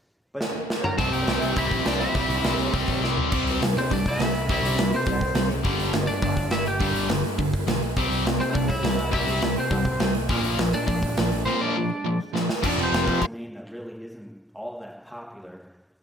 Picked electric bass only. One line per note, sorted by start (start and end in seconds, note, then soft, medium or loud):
0.98 1.08 C2 medium
1.12 1.22 C2 medium
1.28 1.37 C2 medium
1.42 1.52 C2 medium
1.57 1.67 C2 medium
1.71 1.81 A#1 medium
1.87 2.05 C2 medium
2.14 2.24 C2 medium
2.28 2.39 C2 medium
2.44 2.54 C2 medium
2.57 2.67 C2 medium
2.74 2.83 C2 medium
2.89 2.98 A#1 medium
3.00 3.20 C2 medium
3.32 3.45 C2 medium
3.45 3.59 C2 medium
3.60 3.75 C2 medium
3.76 3.90 C3 medium
3.91 4.05 C2 medium
4.05 4.19 C2 medium
4.19 4.47 C2 medium
4.50 4.62 C2 medium
4.62 4.77 C2 medium
4.79 4.92 C2 medium
4.94 5.06 C3 medium
5.07 5.20 C2 medium
5.20 5.34 C2 medium
5.35 5.63 C2 loud
5.65 5.78 G1 medium
5.79 5.93 G1 medium
5.94 6.08 G1 medium
6.10 6.22 G2 medium
6.22 6.37 G1 medium
6.37 6.50 G1 medium
6.51 6.79 G1 medium
6.81 6.94 G1 medium
6.95 7.09 G1 medium
7.10 7.22 G1 medium
7.22 7.37 G2 medium
7.38 7.53 G1 medium
7.54 7.66 G1 medium
7.67 7.95 B1 medium
7.96 8.11 C2 medium
8.11 8.25 C2 medium
8.25 8.40 C2 medium
8.40 8.54 C3 medium
8.55 8.69 C2 medium
8.69 8.82 C2 medium
8.83 9.12 C2 medium
9.13 9.27 C2 medium
9.28 9.42 C2 medium
9.43 9.55 C2 medium
9.56 9.70 C3 medium
9.71 9.85 C2 medium
9.85 10.00 C2 medium
10.01 10.29 C2 medium
10.29 10.42 A#1 medium
10.42 10.57 A#1 medium
10.58 10.72 A#1 medium
10.74 10.87 A#2 medium
10.88 11.02 A#1 medium
11.02 11.17 A#1 medium
11.18 11.46 A#1 medium
12.63 12.72 F1 loud
12.76 12.86 F1 medium
12.92 13.10 F1 loud
13.21 13.27 F1 medium